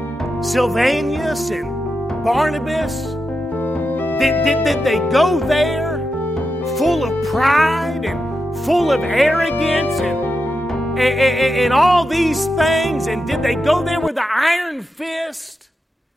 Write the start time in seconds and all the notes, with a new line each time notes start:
Already playing: D2 A#3 D4
0.20 G1 A#3 F4, frame drum
0.44 G4
0.68 A#3
0.92 D2 G4
1.15 A#3 F4, frame drum
1.39 F4, frame drum
1.63 G1 A#3 G4
1.86 F4 G4
2.10 A#3, frame drum
2.33 D2 G4
2.57 A#3
2.73 F4
2.81 G1 C4 E4, frame drum
3.05 A4
3.28 C4
3.51 E2 A4 C5
3.74 C4, frame drum
3.98 G4 E5, frame drum
4.22 G1 C4
4.46 A4
4.70 C4 G4 D5, frame drum
4.93 E2 A4 C5
5.17 C4
5.41 G1 C4 G4, frame drum
5.65 A4
5.89 C4
6.13 E2 A4
6.37 C4, frame drum
6.61 G4 C5
6.85 G1 C4 A4
7.09 A4, frame drum
7.33 C4, frame drum
7.58 E2 E4 A4
7.82 C4, frame drum
8.06 G1 A#3 F4, frame drum
8.31 G4
8.55 A#3
8.79 D2 G4 A#4
9.03 A#3, frame drum
9.27 F4 D5
9.51 G1 A#3
9.75 G4
9.98 A#3 C5, frame drum
10.22 D2 G4 A#4
10.46 A#3
10.69 G1 A#3 G4, frame drum
10.93 G4
11.18 A#3
11.41 D2 G4
11.65 A#3, frame drum
11.89 F4, frame drum
12.12 G1 A#3 F4
12.36 G4
12.60 A#3, frame drum
12.77 G4
12.84 D2 F4 G4
13.07 A#3
13.25 F4
13.31 G1 C4 E4, frame drum
13.55 A4
13.79 C4
14.02 E2 A4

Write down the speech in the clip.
Silvanus and Barnabas, did, did, did they go there full of pride and full of arrogance and, and, and, all these things? And did they go there with the iron fist?